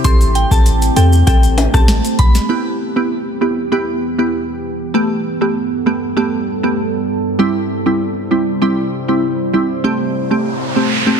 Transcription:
Already playing: ambient pad G4
0.04 808-style bass A1, ambient pad A3 C4, synth pluck C4 G4 A4, synth bell C6, kick, closed hi-hat, maracas
0.21 closed hi-hat, maracas
0.35 synth bell G5, closed hi-hat
0.51 808-style bass A1, synth pluck C4 G4 A4, synth bell A5, kick, maracas
0.66 closed hi-hat, maracas
0.82 closed hi-hat, maracas
0.96 808-style bass E2, synth pluck C4 G4 A4, synth bell G5, closed hi-hat, maracas
1.13 maracas
1.27 808-style bass A1, synth pluck C4 G4 A4, synth bell G5, kick, closed hi-hat, maracas
1.43 closed hi-hat, maracas
1.58 closed hi-hat, high timbale
1.74 808-style bass A1, synth pluck C4 G4 A4, synth bell A5, kick, cross-stick, maracas
1.88 snare, closed hi-hat, maracas
2.05 closed hi-hat, maracas
2.19 808-style bass A1, synth bell B5, kick, closed hi-hat
2.35 snare, maracas
2.49 ambient pad E2 E3 B3 G4, synth pluck B3 E4 G4
2.96 synth pluck B3 E4 G4
3.41 synth pluck B3 E4 G4
3.72 synth pluck B3 E4 G4
4.19 synth pluck B3 E4 G4
4.94 ambient pad G2 G3 A4, synth pluck A3 B3 G4
5.41 synth pluck A3 B3 G4
5.86 synth pluck A3 B3 G4
6.17 synth pluck A3 B3 G4
6.63 synth pluck A3 B3 G4
7.39 ambient pad C3 G3 E4 C5, synth pluck G3 C4 E4
7.86 synth pluck G3 C4 E4
8.31 synth pluck G3 C4 E4
8.62 synth pluck G3 C4 E4
9.08 synth pluck G3 C4 E4
9.53 synth pluck G3 C4 E4
9.84 ambient pad A2 A3 G4, synth pluck A3 C4 G4, noise sweep
10.31 synth pluck A3 C4 G4
10.76 synth pluck A3 C4 G4
11.06 synth pluck A3 C4 G4

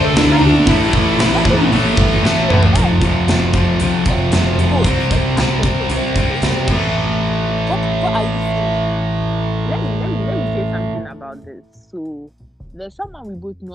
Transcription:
Already playing: overdriven electric guitar D3 A3 D4, distorted electric guitar D3 A3 D4
0.05 lead electric guitar A4
0.15 picked electric bass D2, overdriven electric guitar D3 A3 D4, lead electric guitar E4, snare, open hi-hat
0.31 lead electric guitar D#4
0.41 picked electric bass D2, overdriven electric guitar D3 A3 D4, lead electric guitar D4
0.67 picked electric bass A1, overdriven electric guitar A2 E3 A3, lead electric guitar E4, kick, open hi-hat
0.93 picked electric bass A1, overdriven electric guitar A2 E3 A3, kick
1.19 picked electric bass A1, overdriven electric guitar A2 E3 A3, snare, open hi-hat
1.45 picked electric bass A2, overdriven electric guitar A2 E3 A3, kick
1.71 picked electric bass A1, overdriven electric guitar A2 E3 A3, open hi-hat
1.97 picked electric bass G1, overdriven electric guitar A2 E3 A3, kick
2.23 picked electric bass A1, overdriven electric guitar A2 E3 A3, snare
2.50 picked electric bass A1, overdriven electric guitar A2 E3 A3, mid tom
2.63 floor tom
2.75 picked electric bass F1, overdriven electric guitar F2 C3 F3, kick, closed hi-hat
3.01 overdriven electric guitar F2 C3 F3, kick, closed hi-hat
3.28 picked electric bass F1, overdriven electric guitar F2 C3 F3, snare, closed hi-hat
3.53 picked electric bass F1, overdriven electric guitar F2 C3 F3, kick, closed hi-hat
3.80 picked electric bass C2, overdriven electric guitar F2 C3 F3, closed hi-hat
4.05 picked electric bass F1, overdriven electric guitar F2 C3 F3, kick, closed hi-hat
4.32 picked electric bass F1, overdriven electric guitar F2 C3 F3, snare, closed hi-hat
4.58 picked electric bass F1, overdriven electric guitar F2 C3 F3, closed hi-hat
4.84 picked electric bass C2, overdriven electric guitar C3 G3 C4, kick, closed hi-hat
5.11 picked electric bass C2, overdriven electric guitar C3 G3 C4, kick, closed hi-hat
5.37 picked electric bass C2, overdriven electric guitar C3 G3 C4, snare, closed hi-hat
5.63 overdriven electric guitar C3 G3 C4, kick, closed hi-hat
5.89 picked electric bass C2, overdriven electric guitar C3 G3 C4, closed hi-hat
6.15 picked electric bass C2, overdriven electric guitar C3 G3 C4, kick, closed hi-hat
6.42 picked electric bass C2, overdriven electric guitar C3 G3 C4, snare, closed hi-hat
6.67 picked electric bass A1, overdriven electric guitar A2 E3, kick, crash
6.72 overdriven electric guitar A3

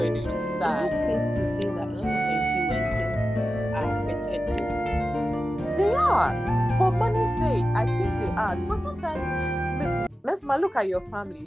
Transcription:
Already playing: upright bass A#1, nylon-string guitar A#2, flute D5
0.23 upright bass D2, nylon-string guitar D3 F#3 C4 D#4, flute C5
0.69 flute D#5
0.91 upright bass C2, nylon-string guitar G3 C4 D4
1.13 upright bass A#1, nylon-string guitar A#2, flute D5
1.35 upright bass F2, nylon-string guitar G3 C4 D4
2.02 upright bass D2, nylon-string guitar D3 A3 C4 F#4, flute F#5
2.69 upright bass A1, nylon-string guitar A3 C4 F#4, flute E5
2.91 upright bass A1, nylon-string guitar A2
3.13 upright bass A1, flute D#5
3.36 nylon-string guitar A3 C4 F#4, flute D5
3.80 upright bass G1, nylon-string guitar G3 D4 F4 A#4, flute F5
4.05 flute D#5
4.27 flute D5
4.47 upright bass D2, nylon-string guitar D4 F4 A#4, flute F5
4.69 upright bass D2, nylon-string guitar D3
4.91 upright bass D2
5.14 nylon-string guitar D4 F4 A#4
5.58 upright bass D#2, nylon-string guitar D#3 G3 C4 F4
5.62 flute D#5
5.82 flute F5
6.25 upright bass A#1, nylon-string guitar G3 C4 F4, flute G5
6.46 upright bass A#1, nylon-string guitar A#2, flute A5
6.69 upright bass A#1, nylon-string guitar G3 C4 F4, flute G5
6.91 flute F5
7.13 nylon-string guitar G3 D4 F4, flute A5
7.37 upright bass A#1, nylon-string guitar A#2
7.60 flute G5
8.04 upright bass F2, nylon-string guitar G3 D4 F4
8.26 upright bass F2, nylon-string guitar F3
8.48 upright bass F2, nylon-string guitar G#3 C#4 F#4
8.70 upright bass E2
9.15 upright bass D#2, nylon-string guitar D#3 G3 C4 F4, grand piano C5, flute G5
9.82 upright bass A#1, nylon-string guitar G3 C4 F4, flute F5

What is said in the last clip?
and it looks sad. Is it safe to say that a lot of the influencers are pretending? They are. For money's sake, I think they are. Because sometimes Miss Miss Ma, look at your family.